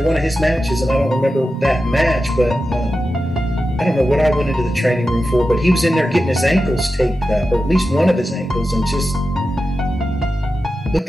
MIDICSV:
0, 0, Header, 1, 4, 480
1, 0, Start_track
1, 0, Key_signature, -5, "minor"
1, 0, Tempo, 428571
1, 1842, Time_signature, 4, 2, 24, 8
1, 12307, End_track
2, 0, Start_track
2, 0, Title_t, "Upright piano"
2, 0, Program_c, 0, 0
2, 0, Note_on_c, 0, 77, 102
2, 150, Note_off_c, 0, 77, 0
2, 162, Note_on_c, 0, 78, 74
2, 390, Note_off_c, 0, 78, 0
2, 403, Note_on_c, 0, 80, 88
2, 741, Note_off_c, 0, 80, 0
2, 763, Note_on_c, 0, 82, 74
2, 990, Note_off_c, 0, 82, 0
2, 1003, Note_on_c, 0, 84, 85
2, 1230, Note_off_c, 0, 84, 0
2, 1244, Note_on_c, 0, 82, 87
2, 1807, Note_off_c, 0, 82, 0
2, 1844, Note_on_c, 0, 84, 104
2, 2181, Note_off_c, 0, 84, 0
2, 2204, Note_on_c, 0, 82, 80
2, 2317, Note_off_c, 0, 82, 0
2, 2325, Note_on_c, 0, 84, 77
2, 2546, Note_off_c, 0, 84, 0
2, 2563, Note_on_c, 0, 84, 71
2, 2790, Note_off_c, 0, 84, 0
2, 2804, Note_on_c, 0, 82, 96
2, 3031, Note_off_c, 0, 82, 0
2, 3044, Note_on_c, 0, 80, 83
2, 3271, Note_off_c, 0, 80, 0
2, 3284, Note_on_c, 0, 78, 74
2, 3511, Note_off_c, 0, 78, 0
2, 3523, Note_on_c, 0, 77, 75
2, 3746, Note_off_c, 0, 77, 0
2, 3763, Note_on_c, 0, 77, 86
2, 3990, Note_off_c, 0, 77, 0
2, 4004, Note_on_c, 0, 78, 70
2, 4231, Note_off_c, 0, 78, 0
2, 4243, Note_on_c, 0, 80, 94
2, 4581, Note_off_c, 0, 80, 0
2, 4601, Note_on_c, 0, 82, 77
2, 4829, Note_off_c, 0, 82, 0
2, 4841, Note_on_c, 0, 84, 92
2, 5069, Note_off_c, 0, 84, 0
2, 5081, Note_on_c, 0, 82, 82
2, 5646, Note_off_c, 0, 82, 0
2, 5681, Note_on_c, 0, 84, 107
2, 6020, Note_off_c, 0, 84, 0
2, 6041, Note_on_c, 0, 82, 80
2, 6156, Note_off_c, 0, 82, 0
2, 6159, Note_on_c, 0, 84, 78
2, 6384, Note_off_c, 0, 84, 0
2, 6401, Note_on_c, 0, 84, 79
2, 6629, Note_off_c, 0, 84, 0
2, 6640, Note_on_c, 0, 82, 100
2, 6869, Note_off_c, 0, 82, 0
2, 6882, Note_on_c, 0, 80, 85
2, 7109, Note_off_c, 0, 80, 0
2, 7123, Note_on_c, 0, 78, 91
2, 7350, Note_off_c, 0, 78, 0
2, 7362, Note_on_c, 0, 77, 81
2, 7584, Note_off_c, 0, 77, 0
2, 7601, Note_on_c, 0, 77, 94
2, 7829, Note_off_c, 0, 77, 0
2, 7843, Note_on_c, 0, 78, 71
2, 8070, Note_off_c, 0, 78, 0
2, 8084, Note_on_c, 0, 80, 94
2, 8422, Note_off_c, 0, 80, 0
2, 8442, Note_on_c, 0, 82, 76
2, 8670, Note_off_c, 0, 82, 0
2, 8682, Note_on_c, 0, 84, 85
2, 8910, Note_off_c, 0, 84, 0
2, 8922, Note_on_c, 0, 82, 74
2, 9486, Note_off_c, 0, 82, 0
2, 9522, Note_on_c, 0, 84, 105
2, 9861, Note_off_c, 0, 84, 0
2, 9881, Note_on_c, 0, 82, 79
2, 9996, Note_off_c, 0, 82, 0
2, 10004, Note_on_c, 0, 84, 77
2, 10226, Note_off_c, 0, 84, 0
2, 10243, Note_on_c, 0, 84, 78
2, 10470, Note_off_c, 0, 84, 0
2, 10482, Note_on_c, 0, 82, 93
2, 10710, Note_off_c, 0, 82, 0
2, 10724, Note_on_c, 0, 80, 79
2, 10951, Note_off_c, 0, 80, 0
2, 10965, Note_on_c, 0, 78, 83
2, 11191, Note_off_c, 0, 78, 0
2, 11205, Note_on_c, 0, 77, 76
2, 11428, Note_off_c, 0, 77, 0
2, 11445, Note_on_c, 0, 77, 92
2, 11671, Note_off_c, 0, 77, 0
2, 11684, Note_on_c, 0, 78, 68
2, 11911, Note_off_c, 0, 78, 0
2, 11923, Note_on_c, 0, 80, 91
2, 12261, Note_off_c, 0, 80, 0
2, 12307, End_track
3, 0, Start_track
3, 0, Title_t, "Tine electric piano"
3, 0, Program_c, 1, 4
3, 0, Note_on_c, 1, 46, 90
3, 124, Control_c, 1, 64, 127
3, 158, Note_on_c, 1, 49, 76
3, 406, Note_on_c, 1, 53, 86
3, 640, Note_on_c, 1, 58, 99
3, 883, Note_on_c, 1, 60, 84
3, 1112, Note_off_c, 1, 58, 0
3, 1125, Note_on_c, 1, 58, 81
3, 1126, Note_off_c, 1, 46, 0
3, 1348, Note_off_c, 1, 53, 0
3, 1360, Note_off_c, 1, 49, 0
3, 1361, Note_on_c, 1, 53, 102
3, 1598, Note_on_c, 1, 49, 80
3, 1835, Note_on_c, 1, 46, 93
3, 2067, Note_off_c, 1, 49, 0
3, 2080, Note_on_c, 1, 49, 76
3, 2083, Note_off_c, 1, 60, 0
3, 2306, Note_off_c, 1, 53, 0
3, 2320, Note_on_c, 1, 53, 81
3, 2324, Note_off_c, 1, 58, 0
3, 2557, Note_on_c, 1, 58, 95
3, 2801, Note_on_c, 1, 60, 80
3, 3030, Note_off_c, 1, 58, 0
3, 3038, Note_off_c, 1, 46, 0
3, 3044, Note_on_c, 1, 58, 83
3, 3272, Note_off_c, 1, 53, 0
3, 3281, Note_off_c, 1, 49, 0
3, 3285, Note_on_c, 1, 53, 98
3, 3520, Note_on_c, 1, 49, 82
3, 3763, Note_on_c, 1, 46, 89
3, 3991, Note_off_c, 1, 49, 0
3, 4002, Note_off_c, 1, 60, 0
3, 4004, Note_on_c, 1, 49, 75
3, 4227, Note_off_c, 1, 53, 0
3, 4240, Note_on_c, 1, 53, 79
3, 4243, Note_off_c, 1, 58, 0
3, 4491, Note_on_c, 1, 58, 97
3, 4715, Note_on_c, 1, 60, 84
3, 4951, Note_off_c, 1, 58, 0
3, 4962, Note_off_c, 1, 46, 0
3, 4965, Note_on_c, 1, 58, 77
3, 5183, Note_off_c, 1, 53, 0
3, 5196, Note_on_c, 1, 53, 98
3, 5203, Note_off_c, 1, 49, 0
3, 5441, Note_on_c, 1, 49, 81
3, 5686, Note_on_c, 1, 46, 94
3, 5911, Note_off_c, 1, 49, 0
3, 5918, Note_off_c, 1, 60, 0
3, 5925, Note_on_c, 1, 49, 81
3, 6155, Note_off_c, 1, 53, 0
3, 6163, Note_off_c, 1, 58, 0
3, 6169, Note_on_c, 1, 53, 84
3, 6400, Note_on_c, 1, 58, 103
3, 6641, Note_on_c, 1, 60, 88
3, 6864, Note_off_c, 1, 58, 0
3, 6877, Note_on_c, 1, 58, 77
3, 6884, Note_off_c, 1, 46, 0
3, 7106, Note_off_c, 1, 53, 0
3, 7119, Note_on_c, 1, 53, 99
3, 7124, Note_off_c, 1, 49, 0
3, 7358, Note_on_c, 1, 49, 91
3, 7600, Note_off_c, 1, 49, 0
3, 7600, Note_off_c, 1, 58, 0
3, 7601, Note_off_c, 1, 53, 0
3, 7601, Note_off_c, 1, 60, 0
3, 7604, Note_on_c, 1, 42, 86
3, 7618, Control_c, 1, 64, 0
3, 7824, Control_c, 1, 64, 127
3, 7839, Note_on_c, 1, 49, 79
3, 8079, Note_on_c, 1, 54, 88
3, 8320, Note_on_c, 1, 58, 94
3, 8562, Note_on_c, 1, 61, 85
3, 8779, Note_off_c, 1, 58, 0
3, 8793, Note_on_c, 1, 58, 78
3, 8803, Note_off_c, 1, 42, 0
3, 9020, Note_off_c, 1, 54, 0
3, 9033, Note_on_c, 1, 54, 99
3, 9040, Note_off_c, 1, 49, 0
3, 9275, Note_on_c, 1, 49, 82
3, 9512, Note_on_c, 1, 42, 96
3, 9749, Note_off_c, 1, 49, 0
3, 9762, Note_off_c, 1, 61, 0
3, 9763, Note_on_c, 1, 49, 74
3, 9990, Note_off_c, 1, 54, 0
3, 9997, Note_off_c, 1, 58, 0
3, 10003, Note_on_c, 1, 54, 81
3, 10241, Note_on_c, 1, 58, 98
3, 10477, Note_on_c, 1, 61, 92
3, 10712, Note_off_c, 1, 58, 0
3, 10717, Note_off_c, 1, 42, 0
3, 10726, Note_on_c, 1, 58, 78
3, 10950, Note_off_c, 1, 54, 0
3, 10962, Note_off_c, 1, 49, 0
3, 10963, Note_on_c, 1, 54, 89
3, 11205, Note_on_c, 1, 49, 77
3, 11440, Note_off_c, 1, 61, 0
3, 11443, Note_off_c, 1, 49, 0
3, 11443, Note_off_c, 1, 54, 0
3, 11444, Note_off_c, 1, 58, 0
3, 11450, Note_on_c, 1, 44, 93
3, 11456, Control_c, 1, 64, 0
3, 11650, Control_c, 1, 64, 127
3, 11687, Note_on_c, 1, 48, 75
3, 11922, Note_on_c, 1, 51, 79
3, 12166, Note_on_c, 1, 56, 91
3, 12307, Note_off_c, 1, 44, 0
3, 12307, Note_off_c, 1, 48, 0
3, 12307, Note_off_c, 1, 51, 0
3, 12307, Note_off_c, 1, 56, 0
3, 12307, End_track
4, 0, Start_track
4, 0, Title_t, "808-style bass"
4, 0, Program_c, 2, 38
4, 0, Note_on_c, 2, 34, 112
4, 613, Note_off_c, 2, 34, 0
4, 643, Note_on_c, 2, 34, 100
4, 1124, Note_on_c, 2, 46, 99
4, 1140, Note_off_c, 2, 34, 0
4, 1351, Note_off_c, 2, 46, 0
4, 1842, Note_on_c, 2, 34, 110
4, 2802, Note_on_c, 2, 49, 98
4, 2819, Note_off_c, 2, 34, 0
4, 2923, Note_on_c, 2, 34, 98
4, 2940, Note_off_c, 2, 49, 0
4, 3037, Note_off_c, 2, 34, 0
4, 3043, Note_on_c, 2, 34, 109
4, 3403, Note_on_c, 2, 41, 98
4, 3420, Note_off_c, 2, 34, 0
4, 3744, Note_off_c, 2, 41, 0
4, 3762, Note_on_c, 2, 34, 106
4, 4121, Note_on_c, 2, 36, 106
4, 4138, Note_off_c, 2, 34, 0
4, 4236, Note_off_c, 2, 36, 0
4, 4481, Note_on_c, 2, 34, 98
4, 5321, Note_on_c, 2, 46, 100
4, 5337, Note_off_c, 2, 34, 0
4, 5663, Note_off_c, 2, 46, 0
4, 5682, Note_on_c, 2, 34, 109
4, 6521, Note_on_c, 2, 46, 98
4, 6538, Note_off_c, 2, 34, 0
4, 6863, Note_off_c, 2, 46, 0
4, 6881, Note_on_c, 2, 41, 102
4, 7241, Note_on_c, 2, 32, 100
4, 7257, Note_off_c, 2, 41, 0
4, 7583, Note_off_c, 2, 32, 0
4, 7601, Note_on_c, 2, 30, 110
4, 8293, Note_off_c, 2, 30, 0
4, 8321, Note_on_c, 2, 30, 104
4, 8801, Note_on_c, 2, 42, 100
4, 8818, Note_off_c, 2, 30, 0
4, 9030, Note_off_c, 2, 42, 0
4, 9522, Note_on_c, 2, 30, 109
4, 10482, Note_on_c, 2, 46, 101
4, 10499, Note_off_c, 2, 30, 0
4, 10603, Note_on_c, 2, 30, 103
4, 10620, Note_off_c, 2, 46, 0
4, 10717, Note_off_c, 2, 30, 0
4, 10722, Note_on_c, 2, 30, 105
4, 11082, Note_on_c, 2, 37, 100
4, 11099, Note_off_c, 2, 30, 0
4, 11424, Note_off_c, 2, 37, 0
4, 11441, Note_on_c, 2, 32, 110
4, 11802, Note_on_c, 2, 34, 106
4, 11819, Note_off_c, 2, 32, 0
4, 11916, Note_off_c, 2, 34, 0
4, 12163, Note_on_c, 2, 32, 100
4, 12307, Note_off_c, 2, 32, 0
4, 12307, End_track
0, 0, End_of_file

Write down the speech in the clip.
one of his matches, and I don't remember that match, but um, I don't know what I went into the training room for. But he was in there getting his ankles taped up, or at least one of his ankles, and just looked